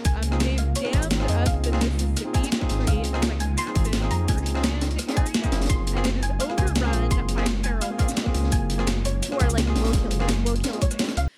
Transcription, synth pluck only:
\new Staff \with { instrumentName = "Synth pluck" } { \time 4/4 \key des \major \tempo 4 = 170 aes''4. f''8 des''4. ees''8 | f''4. r4 aes''4. | f''4. aes''8 c'''4. bes''8 | aes''4. r4 aes''4. |
c'''4. aes''8 f''8 aes''4. | c'''4. aes''8 f''8 f''4. | aes''4. des''2~ des''8~ | des''2~ des''8 des''4 f''8 | }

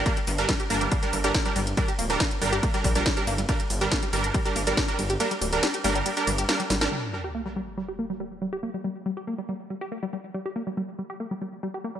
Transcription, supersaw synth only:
\new Staff \with { instrumentName = "Supersaw synth" } { \time 4/4 \key g \minor \tempo 4 = 140 <g d' bes'>16 r8 <g d' bes'>16 r8 <g d' bes'>8. <g d' bes'>16 r16 <g d' bes'>16 r16 <g d' bes'>16 r8 | <g d' bes'>16 r8 <g d' bes'>16 r8 <g d' bes'>8. <g d' bes'>16 r16 <g d' bes'>16 r16 <g d' bes'>16 r8 | <g d' bes'>16 r8 <g d' bes'>16 r8 <g d' bes'>8. <g d' bes'>16 r16 <g d' bes'>16 r16 <g d' bes'>16 r8 | <g d' bes'>16 r8 <g d' bes'>16 r8 <g d' bes'>8. <g d' bes'>16 r8 <g d' bes'>16 r8 <g d' bes'>16 |
r1 | r1 | r1 | }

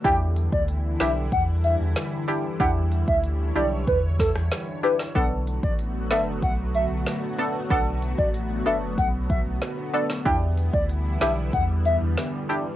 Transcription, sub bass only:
\new Staff \with { instrumentName = "Sub bass" } { \clef bass \time 4/4 \key e \dorian \tempo 4 = 94 e,8. d,8. b,,8 e,8. e,16 r4 | e,8. d,8. b,,8 e,8. e,16 r4 | b,,8. a,,8. fis,,8 b,,8. b,,16 r4 | b,,8. a,,8. fis,,8 b,,8. b,,16 r4 |
e,8. d,8. b,,8 e,8. e,16 r4 | }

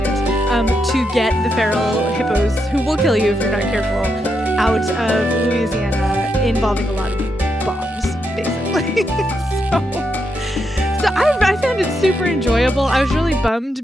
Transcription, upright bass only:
\new Staff \with { instrumentName = "Upright bass" } { \clef bass \time 4/4 \key g \major \tempo 4 = 142 g,,4. d,4. e,4~ | e,4. c,4. g,,4~ | g,,4. d,4. e,4~ | e,4. c,4 a,,8 g,,4~ |
g,,4. d,4. e,4~ | e,4. c,4. g,,4~ | g,,4. d,4. e,4~ | e,4. c,4. g,,4 | }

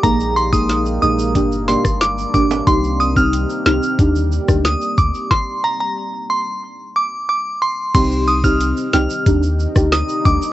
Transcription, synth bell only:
\new Staff \with { instrumentName = "Synth bell" } { \time 4/4 \key c \minor \tempo 4 = 91 bes''16 r16 c'''16 ees'''16 r8 ees'''16 r8. c'''16 r16 d'''16 r16 d'''16 r16 | c'''16 r16 ees'''16 f'''16 r8 f'''16 r4 r16 ees'''16 r16 d'''16 r16 | c'''16 r16 bes''16 bes''16 r8 c'''16 r8. d'''16 r16 d'''16 r16 c'''16 r16 | c'''16 r16 ees'''16 f'''16 r8 f'''16 r4 r16 ees'''16 r16 d'''16 r16 | }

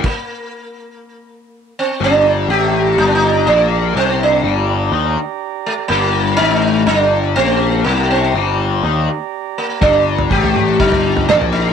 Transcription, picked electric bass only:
\new Staff \with { instrumentName = "Picked electric bass" } { \clef bass \time 4/4 \key g \minor \tempo 4 = 123 r1 | g,,4 a,,4 g,,4 bes,,4 | c,4 g,,4 ees,8 r4. | g,,4 a,,4 g,,4 bes,,4 |
c,4 g,,4 ees,8 r4. | g,,4 a,,4 g,,4 bes,,4 | }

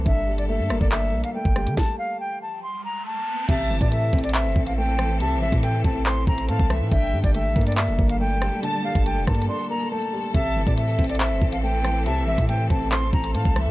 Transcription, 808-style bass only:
\new Staff \with { instrumentName = "808-style bass" } { \clef bass \time 4/4 \key a \phrygian \tempo 4 = 140 g,,4~ g,,16 g,16 g,,16 g,,8. bes,,16 r8 g,,8 d16 | r1 | a,,8 g,,16 a,8. a,,8. g,,16 a,,4. | c,16. a,,16. a,8. a,,4 a,,8 a,16 c,8 a,16 |
g,,8 g,16 g,,8 a,,16 g,8. f,,16 g,,4~ g,,16 r16 | r8. g,,8 f,,16 g,8 r2 | a,,8 g,,16 a,8. a,,8. g,,16 a,,4. | c,16. a,,16. a,8. a,,4 a,,8 a,16 c,8 a,16 | }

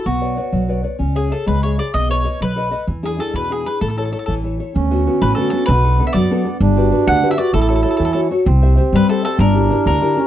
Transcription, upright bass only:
\new Staff \with { instrumentName = "Upright bass" } { \clef bass \time 6/8 \key a \major \tempo 4. = 129 b,,4. b,,4. | cis,4. cis,4. | b,,4. b,,4. | e,4. e,4. |
a,,4. a,,4. | \key d \major d,4. a,,8 r4 | b,,4. fis,8 r4 | g,,4. d,8 r4 |
a,,4. e,8 r4 | c,4. g,8 r4 | g,,4. d,8 r4 | }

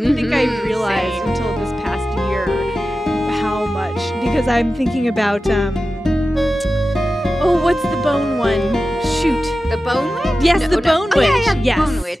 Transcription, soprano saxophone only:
\new Staff \with { instrumentName = "Soprano saxophone" } { \time 5/4 \key aes \major \tempo 4 = 100 r8 bes'4 c''8 bes'8 aes'4 c''8 bes'8 aes'8~ | aes'4. bes'4 r2 r8 | r8 des''4 ees''8 des''8 c''4 ees''8 des''8 bes'8~ | bes'4. c''4 r2 r8 | }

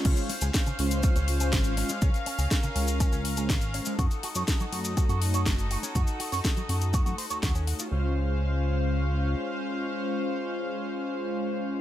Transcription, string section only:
\new Staff \with { instrumentName = "String section" } { \time 4/4 \key des \major \tempo 4 = 122 << { <des' f''>1~ | <des' f''>1 | <ees' a'>1~ | <ees' a'>1 |
<des' c'' f''>1~ | <des' c'' f''>1 | } \\ { c''1 | bes'1 | ges'1~ | ges'1 |
r1 | r1 | } >> }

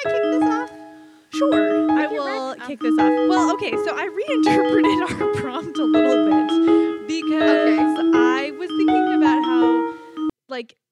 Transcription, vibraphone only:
\new Staff \with { instrumentName = "Vibraphone" } { \time 4/4 \key e \lydian \tempo 4 = 163 gis'8 dis'8 r2 r8 dis'8 | gis'8 dis'8 r2 r8 dis'8 | b'8 dis'8 r2 r8 dis'8 | b'8 dis'8 r2 r8 dis'8 |
gis'8 dis'8 r8 e'8 r4. dis'8 | gis'8 dis'8 r8 e'8 r4. dis'8 | fis'8 dis'8 r8 e'8 r4. dis'8 | }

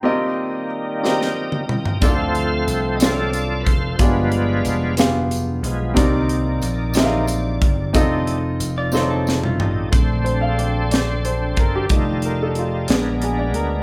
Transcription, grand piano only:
<<
  \new Staff \with { instrumentName = "Grand piano" } { \time 6/8 \key bes \major \tempo 4. = 61 << { g''16 r2 r8. | r2. | r2. | r2. |
r2. | r8 c''16 f''16 d''8 d''8 c''8 bes'16 g'16~ | g'8 bes'16 a'16 f'8 r8 aes'16 d''16 bes'8 | } \\ { <c' f' g' bes' ees''>4 r8 <c' f' g' bes' c''>4 r8 | <c' d' ees' f' a' d''>4 r8 <c' d' f' a' des'' d''>4 r8 | <b f' g' aes' d''>4 r8 <b f' g' aes' f''>4 r8 | <c' ees' g' bes' d''>4 r8 <c' ees' g' bes' e'' f''>4 r8 |
<c' ees' f' a' ees''>4 r8 <c' ees' f' a' des'' d''>4 r8 | r2. | r2. | } >> }
  \new Staff \with { instrumentName = "Grand piano" } { \time 6/8 \key bes \major r2. | d4. r4. | g,4. r4. | c4. r4. |
r2. | <a c' d'>2. | <g a ees'>4. <aes ces' d'>8 r4 | }
>>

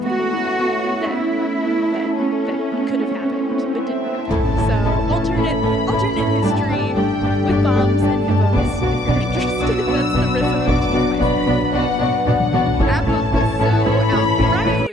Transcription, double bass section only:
\new Staff \with { instrumentName = "Double bass section" } { \clef bass \time 4/4 \key a \mixolydian \tempo 4 = 113 r1 | r1 | a,,8 a,,8 a,,8 a,,8 a,,8 a,,8 a,,8 a,,8 | g,,8 g,,8 g,,8 g,,8 g,,8 g,,8 g,,8 g,,8 |
b,,8 b,,8 b,,8 b,,8 b,,8 b,,8 b,,8 b,,8 | b,,8 b,,8 b,,8 b,,8 b,,8 b,,8 b,,8 b,,8 | a,,8 a,,8 a,,8 a,,8 a,,8 a,,8 a,,8 a,,8 | }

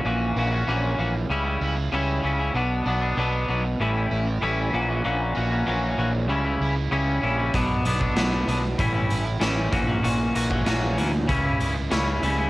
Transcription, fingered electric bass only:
\new Staff \with { instrumentName = "Fingered electric bass" } { \clef bass \time 4/4 \key fis \phrygian \tempo 4 = 96 ais,,8 ais,,8 ais,,8 ais,,8 cis,8 cis,8 cis,8 cis,8 | b,,8 b,,8 b,,8 b,,8 a,,8 a,,8 a,,8 ais,,8 | ais,,8 ais,,8 ais,,8 ais,,8 cis,8 cis,8 cis,8 ais,,8 | b,,8 b,,8 b,,8 b,,8 a,,8 a,,8 a,,8 ais,,8 |
ais,,8 ais,,8 ais,,8 d,8 cis,8 cis,8 cis,8 cis,8 | }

